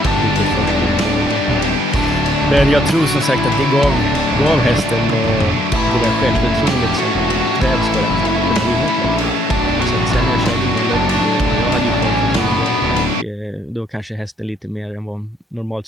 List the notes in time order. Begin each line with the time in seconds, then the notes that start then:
0.03 G1 G2 D3 G3 B3 D4 G4 D5, kick, ride
0.35 G3 B3 D4 G4, ride
0.51 E1
0.66 G3 B3 D4 G4, ride
0.98 D1 G2 D3 G3 B3 D4 G4, snare, ride
1.30 G3 B3 D4 G4, ride
1.47 D1
1.61 G3 B3 D4 G4, ride
1.92 D1 D2 A2 D3 F#3 A3 D4 D5, kick, ride
1.96 D4
2.23 D3 F#3 A3 D4, ride
2.41 C#1
2.56 D3 F#3 A3 D4, kick, ride
2.87 A1 D2 A2 D3 F#3 A3 D4 F#4 F#5, snare, ride
3.18 D3 F#3 A3 D4 E5, ride
3.23 E4
3.35 A1
3.50 D3 F#3 A3 D4, ride
3.81 D1 D2 A2 D3 F#3 A3 D4 D5, kick, ride
4.12 D3 F#3 A3 D4, ride
4.31 C#1
4.44 D3 F#3 A3 D4, ride
4.75 A1 D3 F#3 A3 D4, snare
4.79 D2 A2
5.07 D3 F#3 A3 D4, high tom
5.24 E1, mid tom
5.39 D3 F#3 A3 D4, mid tom
5.71 A1 A2 E3 A3 C#4 E4 A4, kick, crash
5.75 E5
6.02 A3 C#4 E4 A4, ride
6.21 F#1
6.33 A3 C#4 E4 A4, kick, ride
6.65 E1 A2 E3 A3 C#4 E4 G4 A4 G5, snare, ride
6.96 A3 C#4 E4 F#4 A4 F#5, ride
7.15 E1
7.28 A3 C#4 E4 A4, ride
7.59 A1 A2 E3 A3 C#4 E4 A4 E5, kick, ride
7.91 A3 C#4 E4 A4, ride
8.09 F#1
8.23 A3 C#4 E4 A4, ride
8.54 E1 A2 E3 A3 C#4 E4 A4, snare, ride
8.86 A3 C#4 E4 A4, ride
9.04 A#1
9.17 A3 C#4 E4 A4, ride
9.48 B0 B1 F#2 B2 F#3 D4 D5, kick, ride
9.79 B2 F#3 D4 F#4 F#5, ride
9.98 A1
10.11 F#2 B2 F#3 D4 E4 E5, kick, ride
10.43 F#1 F#2 B2 F#3 D4 F#4 F#5, snare, ride
10.48 B1
10.75 F#2 B2 F#3 D4, ride
10.93 F#1 D4 D5
11.06 B2 F#3 D4 D5, ride
11.38 B0 B1 F#2 B2 F#3 D4, kick, ride
11.68 B2 F#3 D4, ride
11.87 A1
12.00 F#2 B2 F#3 D4, ride
12.05 C#4 C#5
12.32 F#1 F#2 B2 F#3 D4, snare, ride
12.37 B1 B3 B4
12.64 F#2 B2 F#3 D4, ride
12.82 D1
12.96 B2 F#3 D4, ride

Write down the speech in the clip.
huvudet först innan mål. Men, men jag tror som sagt att det gav, gav hästen eh, det där självförtroendet som krävs för att kunna vinna ett lopp. Så att sen när jag körde några lopp, eh, jag hade ju självförtroende och eh, då kanske hästen lite mer än vad hon normalt